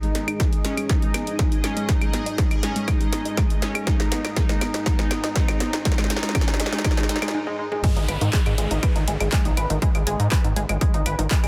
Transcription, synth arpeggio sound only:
0.03 G#3
0.15 B3
0.28 D#4
0.40 G#3
0.53 D#4
0.65 G#3
0.78 G#3
0.90 G#3
1.02 G#3
1.14 B3
1.27 D#4
1.39 G#3
1.52 D#4
1.64 G#3
1.77 G#3
1.89 G#3
2.01 G#3
2.13 B3
2.26 D#4
2.38 G#3
2.51 D#4
2.63 G#3
2.76 G#3
2.88 G#3
3.01 G#3
3.13 B3
3.25 D#4
3.37 G#3
3.50 D#4
3.62 G#3
3.75 G#3
3.87 G#3
4.00 G#3
4.12 B3
4.24 D#4
4.36 G#3
4.49 G#3
4.61 B3
4.74 D#4
4.86 G#3
4.99 G#3
5.11 B3
5.24 D#4
5.36 G#3
5.48 G#3
5.60 B3
5.73 D#4
5.85 G#3
5.98 G#3
6.10 G#3
6.23 G#3
6.35 G#3
6.48 G#3
6.60 G#3
6.73 G#3
6.84 G#3
6.97 G#3
7.09 G#3
7.22 G#3
7.34 G#3
7.47 G#3
7.59 G#3
7.72 G#3
7.84 G#3 G#4
7.96 D#4 D#5
8.09 B4 B5
8.21 D#3 D#4
8.33 G#3 G#4
8.46 G#3 G#4
8.58 G#3 G#4
8.71 D#4 D#5
8.83 B4 B5
8.96 D#3 D#4
9.08 G#3 G#4
9.21 G#3 G#4
9.32 G#3 G#4
9.45 D#4 D#5
9.57 B4 B5
9.70 D#3 D#4
9.82 G#3 G#4
9.95 G#3 G#4
10.07 G#3 G#4
10.20 D#4 D#5
10.32 B4 B5
10.44 D#3 D#4
10.56 G#3 G#4
10.69 G#3 G#4
10.81 G#3 G#4
10.94 D#4 D#5
11.06 B4 B5
11.19 D#3 D#4
11.31 G#3 G#4
11.43 G#3 G#4

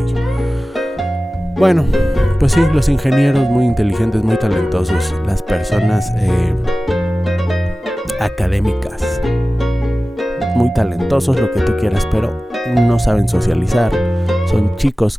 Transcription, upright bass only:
Already playing: A#1
0.97 F2
1.33 F2
2.15 F#1
3.33 C#2
3.69 C#2
4.51 D#2
5.69 A#1
6.06 A#1
6.88 F2
8.05 C2
8.41 C2
9.00 D#2
9.11 C2
9.22 A#1
10.40 F2
10.76 F2
11.58 D#2
12.75 A#1
13.11 A#1
13.92 F2

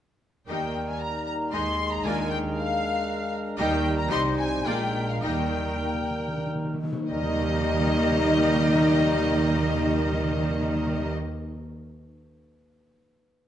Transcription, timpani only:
2.05 D#3
3.59 D#3
5.24 D#3
5.32 D#3
5.49 D#3
5.58 D#3
5.67 D#3
5.76 D#3
5.84 D#3
5.94 D#3
6.02 D#3
6.10 D#3
6.19 D#3
6.28 D#3
6.37 D#3
6.46 D#3
6.55 D#3
6.65 D#3
6.74 D#3
6.83 D#3
6.93 D#3
7.10 D#3
7.16 D#3
7.22 D#3
7.29 D#3
7.35 D#3
7.42 D#3
7.48 D#3
7.54 D#3
7.60 D#3
7.67 D#3
7.73 D#3
7.80 D#3
7.87 D#3
7.93 D#3
7.99 D#3
8.06 D#3
8.12 D#3
8.18 D#3
8.25 D#3
8.31 D#3
8.37 D#3
8.43 D#3
8.49 D#3
8.55 D#3
8.62 D#3
8.68 D#3
8.75 D#3
8.81 D#3
8.87 D#3
8.94 D#3
9.00 D#3
9.07 D#3
9.13 D#3
9.19 D#3
9.25 D#3
9.31 D#3
9.38 D#3
9.44 D#3
9.50 D#3
9.56 D#3
9.63 D#3
9.69 D#3
9.75 D#3
9.81 D#3
9.87 D#3
9.93 D#3
9.99 D#3
10.06 D#3
10.12 D#3
10.18 D#3
10.24 D#3
10.31 D#3
10.37 D#3
10.43 D#3
10.49 D#3
10.56 D#3
10.62 D#3
10.68 D#3
10.74 D#3
10.80 D#3
10.86 D#3
10.93 D#3
11.00 D#3
11.06 D#3

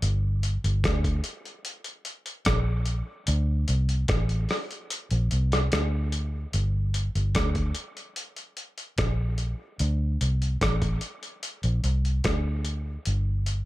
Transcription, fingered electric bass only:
0.02 G1
0.64 G1
0.84 D2
2.47 A#1
3.28 D2
3.69 C2
4.09 A1
5.11 A#1
5.32 C2
5.73 D2
6.54 G1
7.15 G1
7.35 D2
8.98 A#1
9.80 D2
10.21 C2
10.62 A1
11.64 A#1
11.84 C2
12.25 D2
13.07 G1

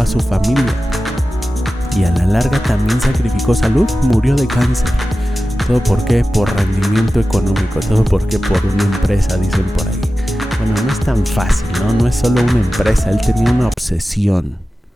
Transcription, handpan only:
0.08 A3
0.20 A3
0.69 C#4
0.93 A4
1.07 D#4
1.31 F#4
1.56 B3
1.67 B3
2.16 D#4
2.41 B4
2.54 D#4
2.79 F#4
3.03 B3
3.14 B3
3.64 D#4
3.88 B4
4.02 D#4
4.26 F#4
4.51 B3
4.62 B3
5.11 G#3
5.61 B3
5.85 G#4
5.99 C#4
6.23 D#4
6.48 G#3
6.59 G#3
7.08 B3
7.33 G#4
7.46 C#4
7.71 D#4
7.95 G#3
8.55 B3
8.80 G#4
8.93 C#4
9.18 D#4
9.43 G#3
9.54 G#3
10.03 B3
10.28 G#4
10.41 C#4
10.66 D#4
10.90 G#3
11.02 G#3
11.51 B3
11.75 G#4
11.89 C#4
12.13 D#4
12.24 D#4
12.38 D#3
12.49 G#3
12.87 D#4
12.98 A3
13.47 C#4

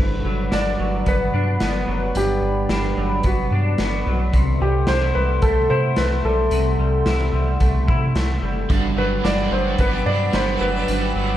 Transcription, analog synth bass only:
Already playing: G1
0.25 G1
0.52 G1
0.80 G1
1.07 G1
1.34 G2
1.61 G1
1.88 F#1
2.15 G1
2.42 G1
2.69 G1
2.97 G1
3.24 G1
3.51 G2
3.79 G1
4.07 B1
4.34 C2
4.61 C2
4.89 C2
5.16 C2
5.42 C2
5.71 C3
5.98 C2
6.24 B1
6.51 C2
6.79 C2
7.06 C2
7.33 C2
7.61 C2
7.88 C3
8.15 C2
8.42 F#1
8.70 G1
8.96 G1
9.24 G1
9.51 G1
9.79 G1
10.06 G2
10.33 G1
10.60 F#1
10.89 G1
11.15 G1

